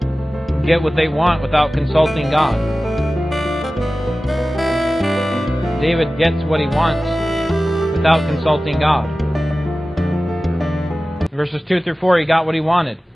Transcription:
Already playing: grand piano A3 A4 C5
0.01 fretless electric bass C2
0.17 grand piano A3 A4 C5
0.33 grand piano A3 A4 C5
0.48 fretless electric bass D2
0.64 grand piano F3 F4 F5
0.95 grand piano F3 F4 F5
1.11 grand piano A3 A4 C5
1.26 fretless electric bass G1, grand piano B3 B4 D5
1.58 grand piano B3 B4 D5
1.73 fretless electric bass C2
1.89 grand piano G3 G4 A4
2.05 grand piano E3 E4 E5, tenor saxophone A3
2.23 tenor saxophone C4
2.37 grand piano G3 G4 A4, tenor saxophone E4
2.51 fretless electric bass A1, tenor saxophone C#4
2.67 grand piano G3 G4 A4
2.83 grand piano G3 G4 A4, tenor saxophone A3
2.98 fretless electric bass D2
3.16 grand piano F3 F4 F5
3.31 tenor saxophone D4
3.45 grand piano F3 F4 F5
3.61 grand piano A3 A4 C5, tenor saxophone C4
3.76 fretless electric bass G1, grand piano B3 B4 D#5
3.80 tenor saxophone B3
4.07 fretless electric bass A#1, grand piano B3 B4 D#5
4.24 fretless electric bass C2, tenor saxophone D#4
4.38 grand piano B3 B4 C5
4.54 grand piano G3 G4 G5, tenor saxophone E4
4.69 grand piano B2 B4 C5
5.00 fretless electric bass G2, grand piano G3 G4 G5, tenor saxophone D4
5.16 grand piano B3 B4 C5
5.32 grand piano B2 B4 C5
5.47 fretless electric bass B1
5.62 grand piano F3 F4 F5, tenor saxophone A3
5.93 grand piano A3 A4 B4
6.25 fretless electric bass E2, grand piano E3 E4 E5
6.56 grand piano G#3 G#4 C5
6.71 fretless electric bass A1, tenor saxophone D4
6.86 grand piano E3 E4 E5
7.02 grand piano E3 E4 E5, tenor saxophone E4
7.18 grand piano G3 G4 A4
7.49 fretless electric bass E2, grand piano E3 E4 E5, tenor saxophone G4
7.65 grand piano G3 G4 A4
7.81 grand piano G3 G4 A4
7.96 fretless electric bass E2
8.11 grand piano E3 E4 E5, tenor saxophone D4
8.42 grand piano G3 G4 A#4
8.72 fretless electric bass D#2, grand piano D#3 D#4 D#5
9.04 grand piano G3 G4 A#4
9.19 fretless electric bass D2
9.35 grand piano D3 D4 D5
9.50 grand piano D3 D4 D5
9.66 grand piano F3 F4 A4
9.97 fretless electric bass F2, grand piano D3 D4 D5
10.12 grand piano F3 F4 A4
10.27 grand piano F3 F4 A4
10.44 fretless electric bass E2
10.60 grand piano D3 D4 D5
10.90 grand piano G#3 G#4 B4
11.20 fretless electric bass E2, grand piano D3 D4 D5

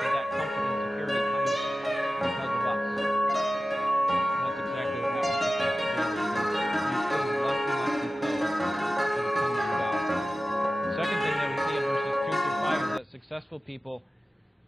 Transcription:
Already playing: tanpura G#2 C#3, sitar C#5
0.03 tanpura C#2
0.31 sitar A#4, tabla na, tabla ge
0.51 sitar C#5
0.56 tanpura G#2
0.70 sitar C#5
1.07 tanpura C#3, sitar C#5, tabla te
1.45 sitar D#5, tabla te
1.64 tanpura C#3
1.83 sitar C#5, tabla na
2.03 sitar C#5
2.17 tanpura C#2
2.21 sitar A#4, tabla na, tabla ge
2.41 sitar C#5
2.61 sitar C#5
2.71 tanpura G#2
2.97 sitar C#5, tabla te
3.24 tanpura C#3
3.29 sitar F5
3.34 sitar D#5, tabla te
3.54 sitar C#5
3.70 sitar C#5, tabla na
3.78 tanpura C#3
4.08 tanpura G#2, sitar A#4 C#5, tabla na, tabla ge
4.29 sitar C#5
4.47 sitar C#5, tabla te
4.57 tabla te
4.63 tanpura C#3, sitar C#5, tabla ke
4.75 tabla te
4.85 sitar C#5, tabla tin, tabla ge
5.03 sitar C#5, tabla na
5.13 tanpura C#3, tabla ke
5.22 sitar F5, tabla na, tabla ge
5.41 sitar D#5, tabla te
5.59 sitar C#5, tabla na, tabla ge
5.69 tanpura C#2
5.78 sitar A#4, tabla ge
5.97 sitar D#4, tabla na
6.16 sitar F4
6.22 tanpura G#2
6.35 sitar G#4, tabla tin, tabla ge
6.54 sitar A#4, tabla na
6.64 tabla ke
6.73 tanpura C#3, sitar D#4, tabla na, tabla ge
6.92 sitar F4
7.10 sitar G#4, tabla na
7.28 tanpura C#3, sitar C#5
7.48 sitar A#4, tabla tin
7.67 sitar F4
7.82 tanpura C#2, sitar C#4, tabla te
7.95 tabla te
8.04 tabla ke
8.13 tabla te
8.22 sitar C#4, tabla tin
8.35 tanpura G#2
8.41 sitar D#4, tabla na
8.60 sitar F4, tabla na, tabla ge
8.74 sitar G#4
8.79 sitar F4
8.89 tanpura C#3
8.97 sitar G#4, tabla na
9.16 sitar C#5
9.34 sitar G#4, tabla na, tabla ge
9.41 tanpura C#3
9.53 sitar F4, tabla te
9.72 sitar C#5, tabla na, tabla ge
9.92 tanpura C#2, sitar D#4
10.09 sitar F4, tabla na, tabla ge
10.28 sitar C#5
10.46 tanpura G#2, sitar C#5, tabla na
10.64 sitar C#5, tabla na
10.83 sitar C#5, tabla tin, tabla ge
10.99 tanpura C#3, sitar G#4
11.20 sitar A#4, tabla na, tabla ge
11.52 tanpura C#3
11.57 sitar G#4, tabla na, tabla ge
11.75 sitar C#5
11.94 sitar C#5, tabla na
12.04 tanpura C#2
12.13 sitar C#5, tabla na
12.32 sitar F4, tabla te
12.50 sitar C#5
12.56 tanpura G#2
12.63 sitar F4
12.69 sitar D#4, tabla ke
12.88 sitar C#5

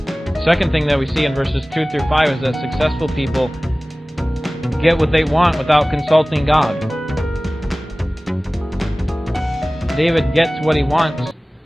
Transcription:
Already playing: tine electric piano E3 A#3 D#4 G#4
0.08 grand piano C#5, snare, clap, closed hi-hat
0.26 fm bass F#2, kick, closed hi-hat
0.35 tine electric piano E3 A#3 D#4 G#4, grand piano D#5, kick, closed hi-hat
0.53 fm bass F#1, closed hi-hat
0.63 fm bass B1, tine electric piano D#3 B3 C#4 A#4, kick, closed hi-hat
0.81 closed hi-hat
0.90 kick, snare, closed hi-hat
1.08 fm bass A#1, kick, closed hi-hat
1.17 grand piano E5, snare, clap, closed hi-hat
1.36 fm bass B1, closed hi-hat
1.45 fm bass B1, kick, closed hi-hat
1.63 closed hi-hat
1.72 grand piano F#5, closed hi-hat
1.90 closed hi-hat
1.98 fm bass B1, tine electric piano D#3 B3 C#4 A#4, grand piano G#5, kick, closed hi-hat
2.18 closed hi-hat
2.26 snare, clap, closed hi-hat
2.45 fm bass B2, closed hi-hat
2.53 tine electric piano D#3 B3 C#4 A#4, grand piano F#5, closed hi-hat
2.72 fm bass F#1, closed hi-hat
2.81 fm bass B1, tine electric piano D#3 B3 C#4 G#4, grand piano A#5, kick, closed hi-hat
2.89 tine electric piano A#4
2.99 closed hi-hat
3.08 kick, snare, closed hi-hat
3.27 fm bass A#1, kick, closed hi-hat
3.35 snare, clap, closed hi-hat
3.54 fm bass B1, closed hi-hat
3.63 fm bass B1, kick, closed hi-hat
3.81 closed hi-hat
3.90 closed hi-hat
4.09 closed hi-hat
4.18 fm bass B1, tine electric piano D#3 B3 C#4 A#4, kick, closed hi-hat
4.36 closed hi-hat
4.45 snare, clap, closed hi-hat
4.63 fm bass B2, closed hi-hat
4.72 tine electric piano D#3 B3 C#4 A#4, kick, closed hi-hat
4.90 fm bass E1, closed hi-hat
4.99 fm bass A1, tine electric piano D#3 B3 C#4 G#4, kick, closed hi-hat
5.18 closed hi-hat
5.27 kick, snare, closed hi-hat
5.45 fm bass G#1, kick, closed hi-hat
5.53 grand piano D#5, snare, clap, closed hi-hat
5.72 fm bass A1, closed hi-hat
5.81 fm bass A1, grand piano F#5, kick, closed hi-hat
5.99 closed hi-hat
6.08 grand piano D#5, closed hi-hat
6.26 closed hi-hat
6.36 fm bass A1, tine electric piano D#3 B3 C#4 G#4, kick, closed hi-hat
6.54 closed hi-hat
6.62 grand piano C#5, snare, clap, closed hi-hat
6.81 fm bass A2, closed hi-hat
6.90 tine electric piano D#3 B3 C#4 G#4, grand piano B4, closed hi-hat
7.08 fm bass C#2, closed hi-hat
7.17 fm bass F#1, tine electric piano F#3 A#3 E4 G#4, grand piano A#4, kick, closed hi-hat
7.36 closed hi-hat
7.44 kick, snare, closed hi-hat
7.62 fm bass E1, kick, closed hi-hat
7.71 snare, clap, closed hi-hat
7.90 fm bass F#1, closed hi-hat
7.99 fm bass F#1, kick, closed hi-hat
8.17 closed hi-hat
8.26 fm bass F#2, closed hi-hat
8.44 fm bass F#1, closed hi-hat
8.53 tine electric piano F#3 A#3 E4 F#4, kick, closed hi-hat
8.61 tine electric piano G#4
8.72 fm bass F#1, closed hi-hat
8.81 fm bass G#1, snare, clap, closed hi-hat
8.99 fm bass F#1, kick, closed hi-hat
9.08 tine electric piano F#3 A#3 E4 G#4, kick, closed hi-hat
9.26 fm bass A#1, closed hi-hat
9.35 fm bass B1, analog synth pad C#3 F#3 B3 D#4 A#4, tine electric piano D#3 B3 C#4 A#4, grand piano F#5, kick, closed hi-hat, crash
9.54 closed hi-hat
9.62 grand piano D#5, kick, snare, closed hi-hat
9.81 fm bass A#1, kick, closed hi-hat
9.89 grand piano E5, snare, clap, closed hi-hat
10.08 fm bass B1, closed hi-hat
10.17 fm bass B1, tine electric piano D#3 B3 C#4 A#4, grand piano E5, kick, closed hi-hat
10.36 closed hi-hat
10.44 grand piano F#5, closed hi-hat
10.63 closed hi-hat
10.72 fm bass B1, kick, closed hi-hat
10.90 tine electric piano D#3 B3 C#4 A#4, closed hi-hat
10.98 grand piano D#5, snare, clap, closed hi-hat
11.18 fm bass B2, closed hi-hat
11.26 grand piano C#5, closed hi-hat

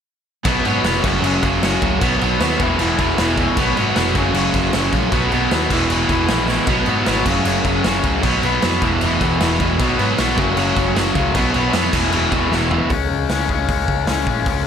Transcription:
0.45 picked electric bass B1, overdriven electric guitar B2 F#3 B3, kick, crash
0.64 picked electric bass G#2, overdriven electric guitar B2 F#3 B3, crash
0.84 picked electric bass F1, overdriven electric guitar B2 F#3 B3, snare, crash
1.04 picked electric bass F#1, overdriven electric guitar F#2 C#3 F#3, kick, crash
1.22 picked electric bass F#1, overdriven electric guitar F#2 C#3 F#3, crash
1.43 picked electric bass F#1, overdriven electric guitar F#2 C#3 F#3, kick, crash
1.62 picked electric bass F#1, overdriven electric guitar F#2 C#3 F#3, snare, crash
1.82 picked electric bass C#2, overdriven electric guitar F#2 C#3 F#3, kick, crash
2.01 picked electric bass B1, overdriven electric guitar B2 F#3 B3, kick, crash
2.21 picked electric bass B1, overdriven electric guitar B2 F#3 B3, crash
2.40 picked electric bass D#2, overdriven electric guitar B2 F#3 B3, snare, crash
2.60 picked electric bass E1, overdriven electric guitar E2 B2 E3, kick, crash
2.79 picked electric bass E1, overdriven electric guitar E2 B2 E3, crash
2.98 picked electric bass E1, overdriven electric guitar E2 B2 E3, kick, crash
3.18 picked electric bass E1, overdriven electric guitar E2 B2 E3, snare, crash
3.37 overdriven electric guitar E2 B2 E3, kick, crash
3.57 picked electric bass B1, overdriven electric guitar B2 F#3 B3, kick, crash
3.77 picked electric bass G#2, overdriven electric guitar B2 F#3 B3, crash
3.96 picked electric bass F1, overdriven electric guitar B2 F#3 B3, snare, crash
4.15 picked electric bass F#1, overdriven electric guitar F#2 C#3 F#3, kick, crash
4.34 picked electric bass F#1, overdriven electric guitar F#2 C#3 F#3, crash
4.54 picked electric bass F#1, overdriven electric guitar F#2 C#3 F#3, kick, crash
4.73 picked electric bass F#1, overdriven electric guitar F#2 C#3 F#3, snare, crash
4.93 picked electric bass A#1, overdriven electric guitar F#2 C#3 F#3, kick, crash
5.12 picked electric bass B1, overdriven electric guitar B2 F#3 B3, kick, crash
5.31 picked electric bass B1, overdriven electric guitar B2 F#3 B3, crash
5.51 picked electric bass D#2, overdriven electric guitar B2 F#3 B3, snare, crash
5.70 picked electric bass E1, overdriven electric guitar E2 B2 E3, kick, crash
5.90 picked electric bass E1, overdriven electric guitar E2 B2 E3, crash
6.09 picked electric bass E1, overdriven electric guitar E2 B2 E3, kick, crash
6.28 picked electric bass A#1, overdriven electric guitar E2 B2 E3, snare, crash
6.48 overdriven electric guitar E2 B2 E3, snare
6.67 picked electric bass B1, overdriven electric guitar B2 F#3 B3, kick, crash
6.86 picked electric bass G#2, overdriven electric guitar B2 F#3 B3, crash
7.06 picked electric bass G#1, overdriven electric guitar B2 F#3 B3, snare, crash
7.26 picked electric bass F#1, overdriven electric guitar F#2 C#3 F#3, kick, crash
7.45 picked electric bass F#1, overdriven electric guitar F#2 C#3 F#3, crash
7.64 picked electric bass F#1, overdriven electric guitar F#2 C#3 F#3, kick, crash
7.84 picked electric bass F#1, overdriven electric guitar F#2 C#3 F#3, snare, crash
8.03 picked electric bass C#2, overdriven electric guitar F#2 C#3 F#3, kick, crash
8.23 picked electric bass B1, overdriven electric guitar B2 F#3 B3, kick, crash
8.42 picked electric bass B1, overdriven electric guitar B2 F#3 B3, crash
8.62 picked electric bass F2, overdriven electric guitar B2 F#3 B3, snare, crash
8.81 picked electric bass E1, overdriven electric guitar E2 B2 E3, kick, crash
9.01 picked electric bass E1, overdriven electric guitar E2 B2 E3, crash
9.20 picked electric bass E1, overdriven electric guitar E2 B2 E3, kick, crash
9.39 picked electric bass E1, overdriven electric guitar E2 B2 E3, snare, crash
9.59 overdriven electric guitar E2 B2 E3, kick, crash
9.78 picked electric bass B1, overdriven electric guitar B2 F#3 B3, kick, crash
9.99 picked electric bass G#2, overdriven electric guitar B2 F#3 B3, crash
10.18 picked electric bass B1, overdriven electric guitar B2 F#3 B3, snare, crash
10.37 picked electric bass F#1, overdriven electric guitar F#2 C#3 F#3, kick, crash
10.56 picked electric bass F#1, overdriven electric guitar F#2 C#3 F#3, crash
10.76 picked electric bass F#1, overdriven electric guitar F#2 C#3 F#3, kick, crash
10.96 picked electric bass F#1, overdriven electric guitar F#2 C#3 F#3, snare, crash
11.15 picked electric bass C#2, overdriven electric guitar F#2 C#3 F#3, kick, crash
11.35 picked electric bass B1, overdriven electric guitar B2 F#3 B3, kick, crash
11.54 picked electric bass B1, overdriven electric guitar B2 F#3 B3, crash
11.73 picked electric bass F2, overdriven electric guitar B2 F#3 B3, snare, crash
11.93 picked electric bass E1, overdriven electric guitar E2 B2 E3, kick, crash
12.12 picked electric bass E1, overdriven electric guitar E2 B2 E3, crash
12.32 picked electric bass E1, overdriven electric guitar E2 B2 E3, kick, crash
12.52 picked electric bass E1, overdriven electric guitar E2 B2 E3, snare
12.71 overdriven electric guitar E2 B2 E3, floor tom
12.90 picked electric bass C#2, overdriven electric guitar C#3 G#3 C#4, kick, open hi-hat
13.10 picked electric bass C#2
13.29 picked electric bass C#2, overdriven electric guitar C#3 G#3 C#4, snare, open hi-hat
13.49 picked electric bass C#2, overdriven electric guitar C#3 G#3 C#4, kick
13.68 picked electric bass C#2, overdriven electric guitar C#3 G#3 C#4, kick, open hi-hat
13.88 picked electric bass C#2, kick
14.07 picked electric bass C#2, overdriven electric guitar C#3 G#3 C#4, snare, open hi-hat
14.27 picked electric bass A#1, overdriven electric guitar C#3 G#3 C#4, kick
14.46 picked electric bass C#2, overdriven electric guitar C#3 G#3 C#4, kick, open hi-hat

